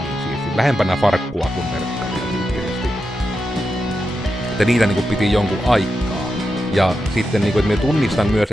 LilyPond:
<<
  \new Staff \with { instrumentName = "Lead electric guitar" } { \time 4/4 \key b \mixolydian \tempo 4 = 171 <gis' gis''>4 <a' a''>8 <gis' gis''>2 r8 | <fis' fis''>2 <b' b''>2 | <a' a''>8 <gis' gis''>4 <fis' fis''>2 r8 | <dis' dis''>2 <dis' dis''>8. <fis' fis''>8. <e' e''>8 |
<dis' dis''>2. r4 | \key e \mixolydian r4 \tuplet 3/2 { d''8 g'8 e'8 d''8 g'8 e'8 d''8 g'8 e'8 } | }
  \new Staff \with { instrumentName = "Distorted electric guitar" } { \time 4/4 \key b \mixolydian r1 | r1 | r1 | r1 |
r1 | \key e \mixolydian <e gis b e'>1 | }
  \new Staff \with { instrumentName = "Distorted electric guitar" } { \clef bass \time 4/4 \key b \mixolydian <cis gis cis'>4. <cis gis cis'>2 r8 | <b, fis b>2 <b, fis b>2 | <b, fis b>2 <b, fis b>2 | <b, fis b>2 <b, fis b>2 |
<b, fis b>2 <b, fis b>2 | \key e \mixolydian <e, b, e>8 <e, b,>8 <e, b,>8 <e, b, e>8 <e, b,>8 <e, b, e>8 <e, b,>8 <e, b,>8 | }
  \new Staff \with { instrumentName = "Overdriven electric guitar" } { \clef bass \time 4/4 \key b \mixolydian <cis gis cis'>2. <cis gis cis'>8 r8 | <b, fis b>2.~ <b, fis b>8 <b, fis b>8 | <b, fis b>2.~ <b, fis b>8 <b, fis b>8 | <b, fis b>2.~ <b, fis b>8 <b, fis b>8 |
<b, fis b>2.~ <b, fis b>8 <b, fis b>8 | \key e \mixolydian <e, b, e>8 <e, b,>8 <e, b,>8 <e, b, e>8 <e, b,>8 <e, b, e>8 <e, b,>8 <e, b,>8 | }
  \new Staff \with { instrumentName = "Picked electric bass" } { \clef bass \time 4/4 \key b \mixolydian r1 | b,,8 b,,8 b,,8 b,,8 b,,8 b,,8 a,8 b,,8 | b,,8 b,,8 b,,8 b,,8 b,,8 b,,8 fis,,4 | b,,8 b,,8 b,,8 b,,8 b,,8 b,,8 a,8 b,,8 |
b,,8 b,,8 b,,8 b,,8 b,,8 b,,8 fis,,4 | \key e \mixolydian e,,4 e,,4 e,,8 a,,8 e,,4 | }
  \new DrumStaff \with { instrumentName = "Drums" } \drummode { \time 4/4 r4 r4 r4 r4 | <cymc bd>8 cymc8 cymc8 cymc8 <cymc sn>8 cymc8 <cymc bd>8 cymc8 | <cymc bd>8 cymc8 <cymc bd>8 cymc8 <cymc sn>8 cymc8 cymc8 cymc8 | <cymc bd>8 cymc8 cymc8 cymc8 <cymc sn>8 cymc8 <cymc bd>8 cymc8 |
<cymc bd>8 cymc8 <cymc bd>8 cymc8 sn8 sn8 sn8 sn8 | <cymc bd>8 cymc8 <cymc sn>8 <cymc bd>8 <cymc bd>8 cymc8 <cymc sn>8 <cymc bd>8 | }
>>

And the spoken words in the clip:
niin siistit. Lähempänä farkkua kuin verkkaria tyyppisesti. Että niitä niin kuin piti jonkun aikaa. Ja sitten, niin kuin, että me tunnistan myös,